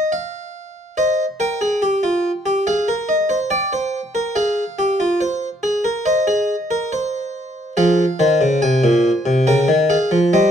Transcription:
0.00 0.12 D#5 medium
0.12 0.95 F5 medium
0.97 1.24 C5 medium
0.97 1.24 D#5 medium
1.40 1.60 A#4 medium
1.40 2.63 G5 medium
1.61 1.82 G#4 medium
1.82 2.03 G4 medium
2.03 2.30 F4 medium
2.46 2.66 G4 medium
2.67 2.88 G#4 medium
2.67 2.93 F5 medium
2.88 3.14 A#4 medium
3.09 3.35 D#5 medium
3.29 3.51 C5 medium
3.50 3.72 D5 medium
3.50 4.34 G5 medium
3.73 3.99 C5 medium
4.15 4.36 A#4 medium
4.36 4.63 G#4 medium
4.36 6.02 F5 medium
4.79 5.00 G4 medium
5.00 5.21 F4 medium
5.21 5.47 C5 medium
5.63 5.84 G#4 medium
5.84 6.05 A#4 medium
6.06 6.27 C5 medium
6.06 7.73 D#5 medium
6.27 6.54 G#4 medium
6.71 6.91 A#4 medium
6.92 7.75 C5 medium
7.77 8.04 F3 medium
7.77 8.03 G#4 medium
7.77 8.60 F5 medium
8.19 8.40 D#3 medium
8.19 9.43 C5 medium
8.41 8.61 C#3 medium
8.62 8.83 C3 medium
8.62 9.45 G#5 medium
8.84 9.10 A#2 medium
9.26 9.46 C3 medium
9.47 9.68 C#3 medium
9.47 9.74 A#4 medium
9.47 9.74 G5 medium
9.68 9.95 D#3 medium
9.90 10.17 G#4 medium
9.90 10.16 F5 medium
10.11 10.32 F3 medium
10.33 10.50 G3 loud
10.33 10.50 C5 medium
10.33 10.50 D#5 medium

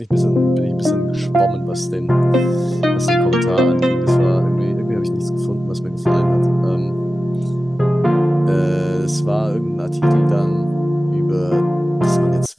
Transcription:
0.10 2.05 C3 medium
0.10 2.05 F3 medium
0.10 2.05 G#3 medium
0.10 2.05 F4 medium
0.36 0.47 C4 medium
0.36 0.46 C5 medium
0.85 1.06 D#4 medium
0.85 1.05 D#5 medium
1.35 1.55 F4 medium
1.35 1.55 F5 medium
2.09 3.55 C3 medium
2.09 3.55 F3 medium
2.09 3.55 G#3 medium
2.09 3.55 F4 medium
2.34 2.45 C4 medium
2.34 2.45 C5 medium
2.83 3.04 D#4 medium
2.83 3.04 D#5 medium
3.08 3.29 F4 medium
3.08 3.28 F5 medium
3.33 3.44 A#3 medium
3.33 3.44 A#4 medium
3.58 4.06 C3 soft
3.58 4.06 F3 soft
3.58 4.06 G#3 soft
3.58 3.69 C4 medium
3.58 4.07 F4 medium
3.58 3.69 C5 medium
3.82 3.94 C4 medium
3.82 3.93 C5 medium
4.07 6.02 C3 medium
4.07 6.02 F3 medium
4.07 6.02 G#3 medium
4.07 6.02 F4 medium
6.05 7.76 C3 medium
6.05 7.76 F3 medium
6.05 7.76 G#3 medium
6.05 7.76 F4 medium
7.79 8.04 C3 medium
7.79 8.03 F3 soft
7.79 8.04 G#3 medium
7.79 8.04 G#4 medium
8.04 9.98 D3 medium
8.04 9.99 F3 medium
8.04 9.99 A#3 medium
8.04 9.99 F4 medium
10.02 11.48 D3 medium
10.02 11.48 F3 medium
10.02 11.48 A#3 medium
10.02 11.49 F4 medium
11.51 12.01 D3 medium
11.51 12.00 F3 medium
11.51 12.01 A#3 medium
11.51 12.00 F4 medium
12.00 12.46 C3 medium
12.00 12.46 F3 medium
12.00 12.46 G#3 medium
12.00 12.46 F4 medium

